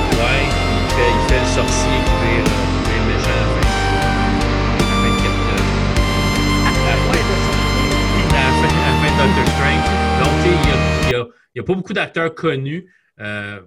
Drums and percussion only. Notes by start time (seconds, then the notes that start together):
0.12 snare, ride
0.51 ride
0.90 ride
1.29 kick, ride
1.68 ride
2.07 kick, ride
2.46 snare, ride
2.85 ride
3.24 ride
3.63 kick, crash
4.02 ride
4.41 ride
4.80 snare, ride
5.18 ride
5.57 ride
5.97 kick, ride
6.35 ride
6.74 ride
7.14 snare, ride
7.52 ride
7.91 ride
8.30 kick, ride
8.69 ride
9.08 ride
9.47 snare, ride
9.86 ride
10.24 ride
10.64 kick, ride
11.03 ride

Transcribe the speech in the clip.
Ouais, il fait, il fait le sorcier qui vire, euh, qui vire méchant à la fin du. Euh, à la fin de, Cap de, à Captain America. ouais, le sorcier, là. à, la fin, à la fin de Doctor Strange. Donc, tu sais, il n'y a, y a, y a, pas beaucoup d'acteurs connus, euh,